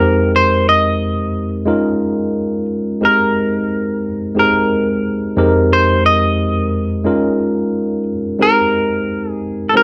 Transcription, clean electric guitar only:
Already playing: A#4
0.36 C5
0.69 D#5
3.05 A#4
4.39 A#4
5.73 C5
6.06 D#5
8.42 A#4
9.30 G#4
9.69 A4
9.77 A#4

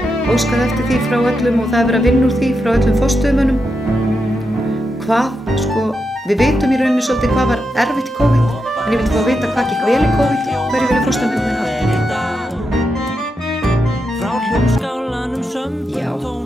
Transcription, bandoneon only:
5.48 A#5
5.69 A5
5.93 G5
6.16 A#5
6.39 A5
6.61 G5
6.85 D#5
7.07 D5
7.29 C5
7.74 C5
8.65 D5
9.11 D#5
9.56 G5
10.46 G5
10.69 B5
10.91 A5
11.15 F#5
12.72 A#5
12.95 C6
13.18 D6
13.40 D#6
13.63 D6
13.85 C6
14.08 A#5
14.31 A5
14.54 A#5

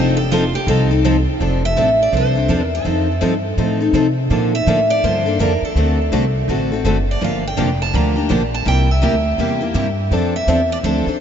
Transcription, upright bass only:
Already playing: F1
0.67 C2
1.40 F1
1.77 A1
2.12 C2
2.49 E2
2.85 F2
3.22 G2
3.58 A2
3.93 C3
4.30 A#2
4.67 A2
5.04 G2
5.39 F2
5.62 muted upright bass stroke
5.75 D2
6.12 C2
6.48 A1
6.84 F#1
7.22 G1
7.58 F1
7.94 D2
8.30 A#1
8.66 C2
9.03 D2
9.38 E2
9.74 G2
10.11 F2
10.47 E2
10.83 D2
11.06 muted upright bass stroke

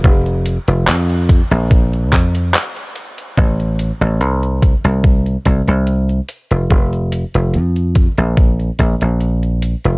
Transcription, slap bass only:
0.04 F1
0.68 F1
0.87 F2
1.51 A#1
2.12 F2
3.38 A1
4.01 A1
4.20 C2
4.84 C2
5.46 C2
5.68 C2
6.51 F1
6.71 F1
7.35 F1
7.54 F2
8.18 A#1
8.79 A#1
9.02 A#1
9.85 F1

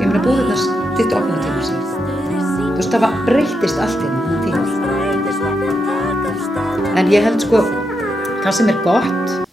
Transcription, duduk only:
Already playing: C#4
0.10 F#4
1.22 E4
1.96 D4
2.32 C#4
3.07 F#4
3.45 E4
4.57 G4
5.68 F#4
6.42 E4
6.79 D4
7.55 B4
7.92 G4
9.03 F#4

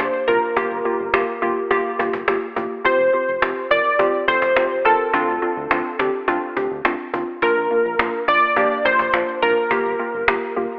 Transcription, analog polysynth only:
Already playing: C5
0.28 A#4
2.85 C5
3.71 D5
4.28 C5
4.85 A4
7.43 A#4
8.28 D5
8.85 C5
9.42 A#4

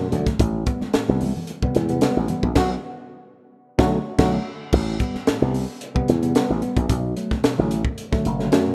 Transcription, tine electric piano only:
0.00 B2
0.13 D3 F#3 A3
0.40 A2
0.66 G3 B3
0.94 A2
1.08 C3 G3 B3
1.21 G3 B3
1.63 C3 G3 B3
1.75 A2
1.89 C3 G3 B3
2.02 G3 B3
2.16 A2
2.29 G3 B3
3.78 D3 F#3 A3
4.18 D3 F#3 A3
4.73 A2
4.99 G3 B3
5.27 A2
5.41 C3 G3 B3
5.54 G3 B3
5.95 C3 G3 B3
6.07 A2
6.22 C3 G3 B3
6.35 G3 B3
6.49 A2
6.62 G3 B3
6.89 B2
7.16 F#3 A3
7.43 B2
7.58 D3 F#3 A3
7.71 F#3 A3
8.12 D3 F#3 A3
8.25 B2
8.39 D3 F#3 A3
8.51 F#3 A3
8.66 B2

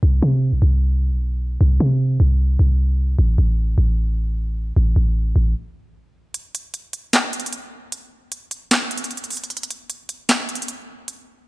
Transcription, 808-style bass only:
0.03 C2
0.23 C3
0.52 B1
0.62 C2
1.11 B1
1.61 C2
1.80 C3
2.20 C2
2.59 C2
3.19 A1
3.38 A1
3.78 A1
4.76 A1
4.96 A1
5.36 A1

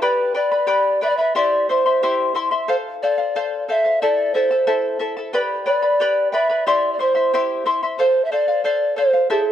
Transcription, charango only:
0.02 G4 B4 D5 G5 B5
0.34 B4 D5 G5 B5
0.51 B4 D5 B5
0.67 G4 B4 D5 G5 B5
1.01 B4 D5 G5 B5
1.18 B4 D5 B5
1.35 E4 G4 C5 E5 C6
1.69 E4 C5 E5 C6
1.86 E4 E5 C6
2.03 E4 G4 C5 E5 C6
2.35 E4 C5 E5 C6
2.51 E4 E5 C6
2.68 A4 C5 F5
3.03 A4 C5 F5
3.18 C5 F5
3.36 A4 C5 F5
3.68 A4 C5 F5
3.84 C5 F5
4.02 E4 A4 C5 E5 A5
4.34 E4 A4 E5 A5
4.51 E4 A4 A5
4.67 E4 A4 C5 E5 A5
4.99 E4 A4 E5 A5
5.17 E4 A4 A5
5.33 G4 B4 D5 G5 B5
5.66 B4 D5 G5 B5
5.82 B4 D5 B5
6.00 G4 B4 D5 G5 B5
6.32 B4 D5 G5 B5
6.49 B4 D5 B5
6.67 E4 G4 C5 E5 C6
6.99 E4 C5 E5 C6
7.15 E4 E5 C6
7.33 E4 G4 C5 E5 C6
7.66 E4 C5 E5 C6
7.83 E4 E5 C6
7.99 A4 C5 F5
8.32 A4 C5 F5
8.48 C5 F5
8.64 A4 C5 F5
8.96 A4 C5 F5
9.13 C5 F5
9.30 E4 A4 C5 E5 A5

